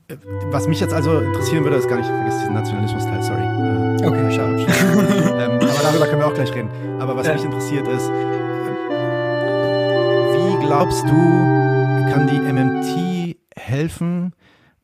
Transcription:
0.23 1.40 G2 soft
0.23 0.84 D4 soft
0.23 1.90 B4 soft
0.23 1.40 B4 soft
0.82 1.41 E4 soft
1.38 2.51 B2 soft
1.38 1.95 F#4 soft
1.38 2.49 G4 soft
1.95 2.51 E4 soft
1.95 2.51 G5 soft
2.50 4.65 A2 soft
2.50 3.60 D4 soft
2.50 3.61 F#4 soft
2.50 4.14 F#5 medium
3.58 4.66 C4 soft
3.58 4.67 A4 soft
4.13 4.66 E5 soft
4.65 8.58 B2 soft
4.65 5.73 B3 soft
4.65 5.24 G4 soft
4.65 6.30 D5 medium
5.22 5.78 B4 soft
5.75 6.53 D4 soft
5.75 6.55 A4 soft
6.29 6.62 C5 soft
6.80 7.85 D4 soft
6.80 7.79 G4 soft
6.80 8.85 B4 medium
7.83 8.89 E4 soft
7.83 8.39 G4 soft
8.37 8.92 F#4 soft
8.89 11.05 B2 soft
8.89 9.93 D4 soft
8.89 9.44 F4 soft
8.89 10.51 D5 medium
9.43 11.03 G4 soft
9.95 10.51 F4 soft
10.49 11.02 E4 soft
10.49 11.06 A5 medium
11.03 12.16 C3 soft
11.03 11.60 D#4 soft
11.03 12.13 G4 soft
11.03 12.74 G5 medium
11.58 12.14 D4 soft
12.14 13.25 D3 soft
12.14 13.02 C4 soft
12.14 13.02 F#4 soft
12.74 13.13 F#5 medium

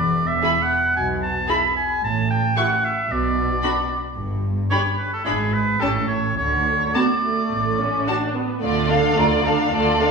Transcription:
0.00 0.35 E1 soft
0.00 0.35 E2 soft
0.00 0.29 D5 medium
0.27 0.64 E5 soft
0.42 0.50 E4 soft
0.42 0.51 G#4 soft
0.42 0.53 B5 soft
0.62 0.96 F#5 medium
0.96 1.41 B1 soft
0.96 1.40 B2 soft
0.96 1.08 G#5 medium
1.23 1.52 A5 medium
1.49 1.58 E4 soft
1.49 1.57 G#4 soft
1.49 1.58 B5 soft
1.49 1.76 B5 medium
1.76 2.03 G#5 medium
2.03 2.48 A1 soft
2.03 2.48 A2 soft
2.03 2.30 A5 medium
2.30 2.59 G5 medium
2.56 2.64 E4 soft
2.56 2.65 G4 soft
2.56 2.86 F#5 medium
2.56 2.65 C#6 soft
2.85 3.13 E5 soft
3.09 3.54 B1 soft
3.09 3.54 B2 soft
3.09 4.18 D5 medium
3.63 3.71 D4 soft
3.63 3.71 F#4 soft
3.63 3.71 B5 soft
4.16 4.62 G1 soft
4.16 4.62 G2 soft
4.70 4.79 D4 soft
4.70 4.80 G4 soft
4.70 4.83 C#5 medium
4.70 4.79 B5 soft
4.98 5.11 B4 soft
5.13 5.24 A4 soft
5.25 5.72 G#1 soft
5.25 5.72 G#2 soft
5.25 5.34 D4 soft
5.25 5.34 E4 soft
5.25 5.55 G#4 soft
5.25 5.33 B5 soft
5.53 5.82 B4 soft
5.80 6.28 A1 soft
5.80 6.28 A2 soft
5.80 5.89 C#4 soft
5.80 5.89 G4 soft
5.80 6.07 A4 soft
5.80 5.89 A5 soft
6.08 6.37 C#5 soft
6.37 6.85 D2 soft
6.37 6.85 D3 soft
6.37 6.96 C#5 medium
6.94 7.03 B3 soft
6.94 7.04 F#4 soft
6.94 8.35 D5 soft
6.94 7.03 A5 soft
7.22 7.78 A3 soft
7.51 7.98 A1 soft
7.51 7.98 A2 soft
7.79 8.07 C#4 soft
8.07 8.35 D4 soft
8.07 8.16 F#4 soft
8.07 8.16 A5 soft
8.35 8.63 B3 soft
8.62 9.12 D2 soft
8.62 9.12 D3 soft
8.62 8.88 A3 soft
8.62 8.89 F4 soft
8.62 8.89 D5 soft
8.89 9.18 D4 soft
8.89 9.19 A4 soft
8.89 9.18 F5 soft
9.16 9.68 D2 soft
9.16 9.67 D3 soft
9.16 9.45 A3 soft
9.16 9.46 F4 soft
9.16 9.46 D5 soft
9.16 9.25 A#5 medium
9.45 9.73 D4 soft
9.45 9.74 A4 soft
9.45 9.74 F5 soft
9.45 10.01 A5 soft
9.73 10.11 D2 soft
9.73 10.11 D3 soft
9.73 9.99 A3 soft
9.73 10.00 F4 soft
9.73 10.00 D5 soft
10.01 10.11 D4 soft
10.01 10.11 A4 soft
10.01 10.11 F5 soft
10.01 10.11 C6 soft

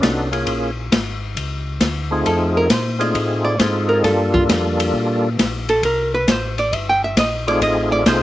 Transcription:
0.00 0.45 C2 medium
0.00 0.29 B3 medium
0.00 0.44 C#4 medium
0.00 0.29 D4 soft
0.00 0.29 D#4 medium
0.00 0.29 F#4 medium
0.00 0.29 A4 medium
0.00 0.44 C#5 medium
0.00 kick soft
0.00 snare medium
0.00 hi-hat pedal medium
0.00 ride medium
0.31 0.71 A#3 medium
0.31 0.71 C#4 medium
0.31 0.71 F4 medium
0.31 0.71 G#4 medium
0.31 ride soft
0.47 0.90 A#1 medium
0.47 kick soft
0.47 ride medium
0.92 1.35 G#1 medium
0.92 kick soft
0.92 snare medium
0.92 hi-hat pedal medium
0.92 ride medium
1.36 1.80 C#2 medium
1.36 kick soft
1.36 ride medium
1.81 2.24 D2 medium
1.81 kick soft
1.81 snare medium
1.81 hi-hat pedal medium
1.81 ride medium
2.11 2.67 A3 medium
2.11 2.68 C4 medium
2.11 2.68 D#4 medium
2.11 2.68 F4 medium
2.11 2.68 G#4 medium
2.26 2.69 F2 medium
2.26 2.56 A4 medium
2.26 kick soft
2.26 ride medium
2.57 2.73 A#4 medium
2.70 3.14 A#2 medium
2.70 3.01 C5 medium
2.70 kick soft
2.70 snare medium
2.70 hi-hat pedal medium
2.70 ride medium
2.99 3.56 A3 medium
2.99 3.56 C4 medium
2.99 3.56 D#4 medium
2.99 3.56 F4 medium
2.99 3.57 G#4 medium
2.99 3.17 D5 loud
2.99 ride soft
3.15 3.58 A2 medium
3.15 3.44 D#5 loud
3.15 kick soft
3.15 ride medium
3.45 3.61 D5 medium
3.59 4.03 G#2 medium
3.59 4.04 C4 medium
3.59 4.05 D#4 medium
3.59 4.03 F4 medium
3.59 4.05 G#4 medium
3.59 4.02 A4 medium
3.59 3.90 C5 medium
3.59 kick soft
3.59 snare medium
3.59 hi-hat pedal medium
3.59 ride medium
3.89 4.03 A#4 medium
4.03 4.48 G2 medium
4.03 5.29 G3 medium
4.03 5.29 A#3 medium
4.03 5.29 D4 medium
4.03 5.30 F4 medium
4.03 5.30 A4 medium
4.03 4.34 A4 medium
4.03 kick soft
4.03 snare soft
4.03 ride medium
4.34 4.43 F4 medium
4.34 kick medium
4.49 4.93 F2 medium
4.49 kick soft
4.49 snare medium
4.49 hi-hat pedal soft
4.49 ride medium
4.80 ride medium
4.94 5.37 A#2 medium
4.94 kick soft
5.39 5.82 A#1 medium
5.39 kick soft
5.39 snare medium
5.39 hi-hat pedal medium
5.39 ride medium
5.69 5.83 A4 medium
5.69 ride soft
5.83 6.26 C2 medium
5.83 6.14 A#4 medium
5.83 kick soft
5.83 ride medium
6.14 6.30 B4 loud
6.28 6.71 A1 medium
6.28 6.58 C5 medium
6.28 kick soft
6.28 snare medium
6.28 hi-hat pedal medium
6.28 ride medium
6.58 6.75 D5 medium
6.58 ride soft
6.73 7.16 G1 medium
6.73 6.88 E5 medium
6.73 kick soft
6.73 ride medium
6.89 7.03 G5 loud
7.04 7.18 E5 medium
7.17 7.61 A#1 medium
7.17 7.48 D#5 medium
7.17 kick soft
7.17 snare medium
7.17 hi-hat pedal soft
7.17 ride medium
7.47 8.04 A3 medium
7.47 8.04 C4 medium
7.47 8.04 D#4 medium
7.47 8.04 F4 medium
7.47 8.04 G#4 medium
7.47 7.62 D5 loud
7.47 ride soft
7.61 8.05 A1 medium
7.61 7.92 D#5 medium
7.61 kick soft
7.61 ride medium
7.92 8.06 D5 loud
8.06 8.22 C2 medium
8.06 8.22 A3 medium
8.06 8.22 C4 medium
8.06 8.22 D#4 medium
8.06 8.22 F4 medium
8.06 8.22 G#4 medium
8.06 8.22 C5 medium
8.06 kick soft
8.06 snare medium
8.06 hi-hat pedal medium
8.06 ride medium

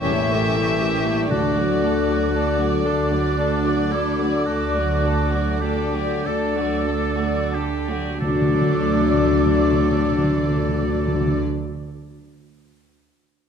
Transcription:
0.00 1.13 A1 medium
0.00 1.13 A2 medium
0.00 1.27 E3 medium
0.00 1.33 G4 medium
0.00 0.34 C#5 medium
0.00 1.32 E5 medium
0.00 1.30 C#6 soft
0.11 0.34 G3 soft
0.11 0.34 A#3 soft
0.11 0.33 E4 soft
0.11 0.33 A4 soft
0.32 0.57 A3 soft
0.32 0.57 C#4 soft
0.32 0.57 G4 soft
0.32 0.84 A4 soft
0.32 0.57 A#4 soft
0.57 0.81 G3 soft
0.57 0.81 A#3 soft
0.57 0.81 E4 soft
0.57 0.81 A4 soft
0.80 1.05 A3 soft
0.80 1.05 C#4 soft
0.80 1.04 G4 soft
0.80 1.30 G4 soft
0.80 1.04 A#4 soft
1.06 1.32 G3 soft
1.06 1.32 A#3 soft
1.06 1.32 E4 soft
1.06 1.29 A4 soft
1.28 2.66 D2 medium
1.28 7.52 D3 soft
1.28 2.81 D3 medium
1.28 2.66 D3 soft
1.28 1.56 A3 soft
1.28 1.56 D4 soft
1.28 7.15 F#4 soft
1.28 2.74 F#4 soft
1.28 1.55 A4 soft
1.28 7.67 D6 soft
1.33 7.51 D5 medium
1.57 1.83 F#3 soft
1.57 1.82 A3 soft
1.57 1.82 F#4 soft
1.57 1.82 D5 soft
1.83 2.07 A3 soft
1.83 2.08 D4 soft
1.83 2.09 A4 soft
2.08 2.33 F#3 soft
2.08 2.33 A3 soft
2.08 2.35 F#4 soft
2.08 2.34 D5 soft
2.34 2.57 A3 soft
2.34 2.57 D4 soft
2.34 2.58 A4 soft
2.59 2.85 F#3 soft
2.59 2.83 A3 soft
2.59 2.85 F#4 soft
2.59 2.85 D5 soft
2.84 4.26 D2 medium
2.84 4.27 D3 soft
2.84 3.11 A3 soft
2.84 3.93 D4 soft
2.84 3.11 D4 soft
2.84 3.11 A4 soft
3.12 3.38 F#3 soft
3.12 3.38 A3 soft
3.12 3.38 F#4 soft
3.12 3.38 D5 soft
3.39 3.63 A3 soft
3.39 3.63 D4 soft
3.39 3.63 A4 soft
3.65 3.92 F#3 soft
3.65 3.92 A3 soft
3.65 3.92 F#4 soft
3.65 3.92 D5 soft
3.91 4.20 A3 soft
3.91 4.20 D4 soft
3.91 4.47 E4 soft
3.91 4.18 A4 soft
4.19 4.47 F#3 soft
4.19 4.47 A3 soft
4.19 4.47 F#4 soft
4.19 4.46 D5 soft
4.46 6.02 D2 soft
4.46 6.02 D3 soft
4.46 4.74 A3 soft
4.46 4.74 D4 soft
4.46 5.63 F#4 soft
4.46 4.73 A4 soft
4.74 5.04 F#3 soft
4.74 5.04 A3 soft
4.74 5.03 F#4 soft
4.74 5.03 D5 soft
5.05 5.33 A3 soft
5.05 5.34 D4 soft
5.05 5.34 A4 soft
5.31 5.63 F#3 soft
5.31 5.63 A3 soft
5.31 5.62 F#4 soft
5.31 5.62 D5 soft
5.62 5.92 A3 soft
5.62 5.92 D4 soft
5.62 6.27 G4 soft
5.62 5.92 A4 soft
5.94 6.25 F#3 soft
5.94 6.24 A3 soft
5.94 6.24 F#4 soft
5.94 6.24 D5 soft
6.24 7.98 D2 soft
6.24 7.98 D3 soft
6.24 6.55 A3 soft
6.24 6.55 D4 soft
6.24 6.56 A4 soft
6.24 7.55 A4 medium
6.55 6.87 F#3 soft
6.55 6.87 A3 soft
6.55 6.87 F#4 soft
6.55 6.87 D5 soft
6.87 7.18 A3 soft
6.87 7.18 D4 soft
6.87 7.18 A4 soft
7.18 7.55 F#3 soft
7.18 7.55 A3 soft
7.18 7.53 F#4 soft
7.18 7.54 D5 soft
7.54 7.89 A3 soft
7.54 7.89 D4 soft
7.54 8.20 G4 soft
7.54 7.88 A4 soft
7.89 8.22 F#3 soft
7.89 8.22 A3 soft
7.89 8.22 F#4 soft
7.89 8.22 D5 soft
8.20 11.41 D2 medium
8.20 8.28 D3 medium
8.20 11.41 D3 soft
8.20 11.42 F#3 soft
8.20 11.43 A3 soft
8.20 11.41 D4 soft
8.20 11.42 D4 soft
8.20 11.42 F#4 soft
8.20 11.39 A4 soft
8.20 11.42 D5 medium
8.20 11.39 D6 soft
8.29 8.35 D3 medium
8.35 8.41 D3 medium
8.42 8.48 D3 medium
8.49 8.55 D3 medium
8.55 8.61 D3 soft
8.61 8.68 D3 medium
8.69 8.75 D3 medium
8.75 8.81 D3 medium
8.81 8.87 D3 soft
8.88 8.95 D3 medium
8.95 9.01 D3 medium
9.01 9.07 D3 medium
9.07 9.13 D3 medium
9.13 9.20 D3 medium
9.20 9.26 D3 medium
9.27 9.33 D3 medium
9.33 9.39 D3 medium
9.39 9.46 D3 medium
9.46 9.52 D3 medium
9.52 9.59 D3 soft
9.59 9.65 D3 medium
9.66 9.72 D3 medium
9.72 9.79 D3 soft
9.79 9.85 D3 medium
9.85 9.91 D3 medium
9.91 9.98 D3 medium
9.98 10.05 D3 medium
10.05 10.11 D3 medium
10.11 10.18 D3 soft
10.18 10.24 D3 medium
10.24 10.30 D3 medium
10.31 10.38 D3 medium
10.38 10.44 D3 soft
10.44 10.50 D3 medium
10.50 10.56 D3 soft
10.56 10.63 D3 medium
10.63 10.69 D3 medium
10.69 10.76 D3 soft
10.76 10.82 D3 medium
10.82 10.88 D3 soft
10.88 10.95 D3 medium
10.95 11.01 D3 medium
11.01 11.07 D3 medium
11.08 11.14 D3 medium
11.14 11.21 D3 medium
11.21 11.27 D3 medium
11.27 11.34 D3 medium
11.34 11.40 D3 medium

